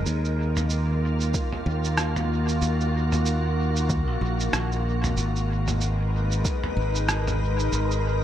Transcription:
Already playing: ambient pad D#4 A#4
0.06 fingered electric bass D#2, ambient pad D#3, cabasa
0.14 ambient pad A#3
0.20 ambient pad F4
0.25 cabasa
0.57 mid tom, cabasa
0.70 cabasa
1.21 cabasa
1.34 ambient pad F#4, kick, cabasa
1.53 mid tom
1.66 fingered electric bass D#2
1.84 cabasa
1.97 cross-stick, cabasa
2.16 mid tom, cabasa
2.48 cabasa
2.62 fingered electric bass D#2, cabasa
2.81 cabasa
3.12 mid tom, cabasa
3.25 cabasa
3.76 cabasa
3.89 kick, cabasa
4.08 fingered electric bass A#1
4.21 fingered electric bass A#1
4.40 cabasa
4.53 fingered electric bass A#1, cross-stick, cabasa
4.72 cabasa
5.04 mid tom, cabasa
5.17 fingered electric bass G#1, ambient pad G#3, cabasa
5.36 ambient pad A#4, cabasa
5.47 ambient pad D#4 B4
5.68 mid tom, cabasa
5.81 cabasa
6.32 cabasa
6.45 kick, cabasa
6.64 mid tom
6.77 fingered electric bass G#1
6.95 cabasa
7.09 cross-stick, cabasa
7.27 mid tom, cabasa
7.59 cabasa
7.72 fingered electric bass G#1, cabasa
7.91 cabasa

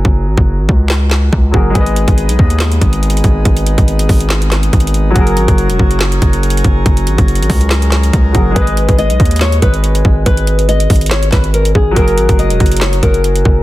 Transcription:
Already playing: grand piano F#3 F#4 G#4 A#4
0.05 808-style bass F#1, kick
0.26 808-style bass G#1
0.38 808-style bass F#1, kick
0.59 808-style bass G#1
0.69 808-style bass C#2, kick
0.90 snare, clap
1.11 snare, clap
1.33 808-style bass C#2, kick
1.51 808-style bass F#1, grand piano F#3 F#4 G#4, kick
1.56 grand piano A#4
1.70 grand piano G#3 G#4
1.75 808-style bass G#1, pipe organ G#3 B3 D#4, grand piano B4, kick, closed hi-hat
1.80 grand piano D#5
1.86 closed hi-hat
1.96 closed hi-hat
2.08 808-style bass G#1, kick, closed hi-hat
2.18 closed hi-hat
2.29 808-style bass B1, closed hi-hat
2.39 808-style bass D#2, kick
2.50 closed hi-hat
2.60 snare, clap, closed hi-hat
2.72 closed hi-hat
2.81 808-style bass G#1, kick, closed hi-hat
2.93 closed hi-hat
3.03 closed hi-hat
3.10 closed hi-hat
3.17 closed hi-hat
3.24 808-style bass G#1, kick, closed hi-hat
3.45 808-style bass G#1, kick, closed hi-hat
3.57 closed hi-hat
3.66 closed hi-hat
3.78 808-style bass G#1, kick, closed hi-hat
3.88 closed hi-hat
3.99 closed hi-hat
4.09 808-style bass G#1, kick, open hi-hat
4.20 closed hi-hat
4.30 snare, clap, closed hi-hat
4.42 closed hi-hat
4.51 snare, clap, closed hi-hat
4.63 closed hi-hat
4.73 808-style bass G#1, kick, closed hi-hat
4.80 closed hi-hat
4.87 closed hi-hat
4.94 closed hi-hat
5.10 grand piano F#3 F#4
5.16 808-style bass F#1, pipe organ F#3 C#4 G#4 A#4, grand piano G#4, kick, closed hi-hat
5.21 grand piano A#4
5.27 closed hi-hat
5.37 808-style bass G#1, closed hi-hat
5.48 808-style bass F#1, kick, closed hi-hat
5.58 closed hi-hat
5.69 808-style bass E1, closed hi-hat
5.79 808-style bass F#1, kick
5.91 closed hi-hat
6.00 snare, clap, closed hi-hat
6.12 closed hi-hat
6.22 808-style bass F#1, kick, closed hi-hat
6.33 closed hi-hat
6.43 closed hi-hat
6.50 closed hi-hat
6.57 closed hi-hat
6.64 808-style bass F#1, kick, closed hi-hat
6.86 808-style bass F#1, kick, closed hi-hat
6.97 closed hi-hat
7.07 808-style bass G#1, closed hi-hat
7.18 808-style bass F#1, kick, closed hi-hat
7.28 closed hi-hat
7.35 closed hi-hat
7.40 808-style bass G#1, closed hi-hat
7.50 808-style bass C#2, kick, open hi-hat
7.61 closed hi-hat
7.71 snare, clap, closed hi-hat
7.82 closed hi-hat
7.92 snare, clap, closed hi-hat
8.03 closed hi-hat
8.13 808-style bass C#2, kick, closed hi-hat
8.32 808-style bass F#1, grand piano F#3 F#4 G#4, kick, closed hi-hat
8.37 grand piano A#4
8.51 grand piano G#3 G#4
8.56 808-style bass G#1, nylon-string guitar B4, grand piano B4, kick, closed hi-hat
8.61 grand piano D#5
8.67 closed hi-hat
8.77 closed hi-hat
8.89 808-style bass G#1, kick, closed hi-hat
8.98 nylon-string guitar D#5, closed hi-hat
9.10 808-style bass B1, closed hi-hat
9.20 808-style bass D#2, kick, closed hi-hat
9.25 closed hi-hat
9.31 closed hi-hat
9.36 closed hi-hat
9.41 nylon-string guitar C#5, snare, clap, closed hi-hat
9.52 closed hi-hat
9.62 808-style bass G#1, nylon-string guitar B4, kick, closed hi-hat
9.74 closed hi-hat
9.84 closed hi-hat
9.95 closed hi-hat
10.05 808-style bass G#1, kick
10.26 808-style bass G#1, nylon-string guitar B4, kick, closed hi-hat
10.37 closed hi-hat
10.47 closed hi-hat
10.59 closed hi-hat
10.69 nylon-string guitar D#5, closed hi-hat
10.80 closed hi-hat
10.90 808-style bass G#1, kick, closed hi-hat, open hi-hat
10.96 closed hi-hat
11.01 closed hi-hat
11.06 closed hi-hat
11.11 nylon-string guitar C#5, snare, clap, closed hi-hat
11.23 closed hi-hat
11.32 808-style bass G#1, nylon-string guitar B4, kick, snare, clap, closed hi-hat
11.44 closed hi-hat
11.54 nylon-string guitar A#4, closed hi-hat
11.65 closed hi-hat
11.75 808-style bass G#1, nylon-string guitar G#4, kick
11.91 grand piano F#3 F#4
11.96 808-style bass F#1, grand piano G#4, nylon-string guitar A#4, kick, closed hi-hat
12.02 grand piano A#4
12.08 closed hi-hat
12.18 808-style bass G#1, closed hi-hat
12.29 808-style bass F#1, kick, closed hi-hat
12.39 nylon-string guitar D#5, closed hi-hat
12.50 808-style bass E1, closed hi-hat
12.60 808-style bass F#1, kick, closed hi-hat
12.66 closed hi-hat
12.72 closed hi-hat
12.77 closed hi-hat
12.81 nylon-string guitar C#5, snare, clap, closed hi-hat
12.93 closed hi-hat
13.03 808-style bass F#1, nylon-string guitar A#4, kick, closed hi-hat
13.14 closed hi-hat
13.24 closed hi-hat
13.36 closed hi-hat
13.45 808-style bass F#1, kick

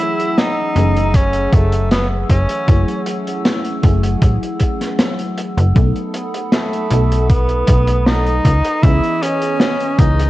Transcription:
Already playing: fm electric piano E3 F#3 A3 C#4 G#4, ambient pad A3 F#5 G#5 E6, tenor saxophone E4
0.20 closed hi-hat
0.38 tenor saxophone D#4, snare, closed hi-hat
0.75 fm bass F#1, fm electric piano E3 F#3 A3 C#4 G#4, closed hi-hat
0.97 closed hi-hat
1.14 tenor saxophone C#4, kick, closed hi-hat
1.33 closed hi-hat
1.53 fm bass F#1, tenor saxophone A3, kick, closed hi-hat
1.72 closed hi-hat
1.91 tenor saxophone B3, snare, closed hi-hat
2.30 fm bass F#1, tenor saxophone C#4, kick, closed hi-hat
2.49 closed hi-hat
2.67 fm bass F#1, fm electric piano F#3 A3 C#4 E4 G#4, kick, closed hi-hat
2.88 closed hi-hat
3.06 closed hi-hat
3.27 closed hi-hat
3.45 snare, closed hi-hat
3.65 closed hi-hat
3.82 fm bass F#1, fm electric piano F#3 A3 C#4 E4 G#4, kick, closed hi-hat
4.03 closed hi-hat
4.22 fm bass A1, kick, closed hi-hat
4.43 closed hi-hat
4.59 kick, closed hi-hat
4.81 snare, closed hi-hat
4.99 snare, closed hi-hat
5.19 closed hi-hat
5.37 closed hi-hat
5.57 fm bass F#1, closed hi-hat
5.74 fm bass B1, fm electric piano F#3 A3 B3 D#4 A4, ambient pad A4 F#5 B5 D#6, kick, closed hi-hat
5.96 closed hi-hat
6.14 closed hi-hat
6.34 closed hi-hat
6.52 tenor saxophone A3, snare, closed hi-hat
6.73 closed hi-hat
6.90 fm bass B1, fm electric piano F#3 A3 B3 D#4 A4, closed hi-hat
7.12 closed hi-hat
7.29 tenor saxophone B3, kick, closed hi-hat
7.49 closed hi-hat
7.67 fm bass B1, kick, closed hi-hat
7.87 closed hi-hat
8.06 tenor saxophone D#4, snare, closed hi-hat
8.27 closed hi-hat
8.45 fm bass C#2, ambient pad B4 C#6, kick, closed hi-hat
8.65 closed hi-hat
8.82 fm bass C#2, fm electric piano E3 B3 C#4 G#4 D#5, tenor saxophone E4, kick, closed hi-hat
9.04 closed hi-hat
9.22 tenor saxophone C#4, closed hi-hat
9.42 closed hi-hat
9.60 snare, closed hi-hat
9.80 closed hi-hat
9.98 fm bass C#2, fm electric piano E3 B3 C#4 G#4 D#5, tenor saxophone D#4, kick, closed hi-hat
10.20 closed hi-hat

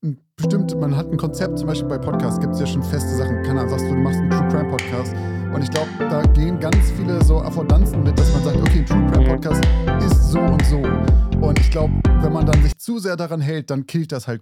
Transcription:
0.43 ambient pad C2 C3 D4 E4 B4, synth keys E3 C4 B4
2.12 ambient pad F2 F3 C4 G4 A4, synth keys F3 A3 G4
4.30 ambient pad G2 G3 B3 F4, synth keys F3 B3 G4
4.79 finger snap
5.76 finger snap
6.00 ambient pad A#2 F3 C4 D4, synth keys D3 A#3 A4
6.24 kick
6.73 finger snap, kick
7.21 kick
7.69 kick, high tom
7.82 mid tom
7.94 mid tom
8.06 floor tom
8.18 fretless electric bass C2, synth keys E3 C4 B4, kick, crash
8.54 fretless electric bass C2
8.66 finger snap, kick
8.90 fretless electric bass C2, synth keys E3 C4 D4
9.14 fretless electric bass C3, kick
9.51 fretless electric bass C2, synth keys E3 C4 B4
9.63 finger snap, kick
9.87 fretless electric bass F1, synth keys F3 A3 G4
10.11 fretless electric bass F1, kick
10.35 synth keys F3 A3 C4
10.48 fretless electric bass F1
10.60 finger snap, kick
10.84 fretless electric bass E1, synth keys F3 A3 G4
11.08 kick
11.32 fretless electric bass F1
11.56 finger snap, kick
11.81 fretless electric bass F#1
12.05 fretless electric bass G1, synth keys F3 B3 G4, kick
12.41 fretless electric bass G1
12.53 finger snap, kick

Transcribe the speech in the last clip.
bestimmt, man hat ein Konzept, zum Beispiel bei Podcasts gibt es ja schon feste Sachen. Keine Ahnung, sagst du, du machst einen True Crime Podcast. Und ich glaube, da gehen ganz viele so Affordanzen mit, dass man sagt, okay, ein True Crime Podcast ist so und so. Und ich glaube, wenn man dann sich zu sehr daran hält, dann killt das halt